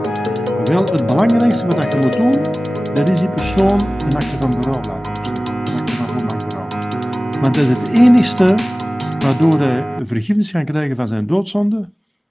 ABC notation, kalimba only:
X:1
M:4/4
L:1/8
Q:1/4=144
K:G#m
V:1 name="Kalimba"
G =A B2 c d e f | G =A B4 d2 | z8 | z8 |
z8 | z8 |]